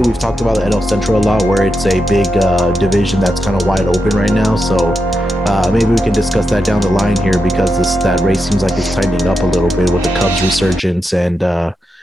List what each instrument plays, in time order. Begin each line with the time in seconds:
Already playing: detuned saw bass F1, synth drone F3 C4 F4, sub drop
0.04 closed hi-hat
0.21 brass ensemble F4 C5 F5, closed hi-hat
0.38 closed hi-hat
0.55 brass ensemble F4 C5 F5, closed hi-hat
0.72 closed hi-hat
0.89 closed hi-hat
1.06 closed hi-hat
1.23 closed hi-hat
1.40 closed hi-hat
1.57 brass ensemble F4 C5 F5, closed hi-hat
1.74 closed hi-hat
1.91 brass ensemble F4 C5 F5, closed hi-hat
2.08 closed hi-hat
2.24 closed hi-hat
2.41 synth drone A#4, closed hi-hat
2.58 closed hi-hat
2.75 closed hi-hat
2.92 brass ensemble F4 C5 F5, closed hi-hat
3.09 closed hi-hat
3.26 brass ensemble F4 C5 F5, closed hi-hat
3.43 closed hi-hat
3.60 closed hi-hat
3.77 closed hi-hat
3.94 closed hi-hat
4.11 closed hi-hat
4.28 brass ensemble F4 C5 F5, closed hi-hat
4.45 closed hi-hat
4.62 brass ensemble F4 C5 F5, closed hi-hat
4.79 closed hi-hat
4.96 closed hi-hat
5.13 detuned saw bass F1, synth drone F4, closed hi-hat
5.30 closed hi-hat
5.47 closed hi-hat
5.63 brass ensemble F4 C5 F5, closed hi-hat
5.80 closed hi-hat
5.97 brass ensemble F4 C5 F5, closed hi-hat
6.14 closed hi-hat
6.31 closed hi-hat
6.48 closed hi-hat
6.65 closed hi-hat
6.82 closed hi-hat
6.99 brass ensemble F4 C5 F5, closed hi-hat
7.16 closed hi-hat
7.33 brass ensemble F4 C5 F5, closed hi-hat
7.50 closed hi-hat
7.67 closed hi-hat
7.84 synth drone D#4, closed hi-hat
8.01 closed hi-hat
8.18 closed hi-hat
8.35 brass ensemble F4 C5 F5, closed hi-hat
8.52 closed hi-hat
8.69 brass ensemble F4 C5 F5, closed hi-hat
8.85 closed hi-hat
9.02 closed hi-hat
9.19 closed hi-hat
9.36 closed hi-hat
9.53 closed hi-hat
9.70 closed hi-hat
9.87 closed hi-hat, reverse cymbal
10.04 brass ensemble F4 C5 F5, closed hi-hat
10.21 closed hi-hat
10.38 closed hi-hat
10.55 detuned saw bass F1, synth drone F3 C4 F4, closed hi-hat, riser
10.72 closed hi-hat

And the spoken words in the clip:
We've talked about the NL Central a lot, where it's a big uh, division that's kind of wide open right now. So uh, maybe we can discuss that down the line here because this that race seems like it's tightening up a little bit with the Cubs resurgence and uh,